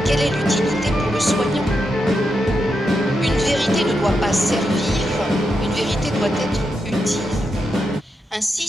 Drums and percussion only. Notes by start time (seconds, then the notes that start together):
0.05 kick, crash
0.45 snare, crash
0.85 kick, crash
1.27 snare, crash
1.67 kick, crash
2.07 snare, crash
2.47 kick, crash
2.87 snare, crash
3.27 kick, crash
3.68 snare, crash
4.08 kick, snare
4.29 snare
4.49 snare
4.69 snare
4.89 kick, crash
5.08 open hi-hat
5.29 snare, open hi-hat
5.50 kick, open hi-hat
5.71 open hi-hat
5.91 kick, open hi-hat
6.12 snare
6.32 snare
6.52 kick, closed hi-hat
6.72 closed hi-hat
6.92 snare, closed hi-hat
7.13 closed hi-hat
7.32 kick, closed hi-hat
7.52 kick, closed hi-hat
7.73 snare, closed hi-hat
7.94 closed hi-hat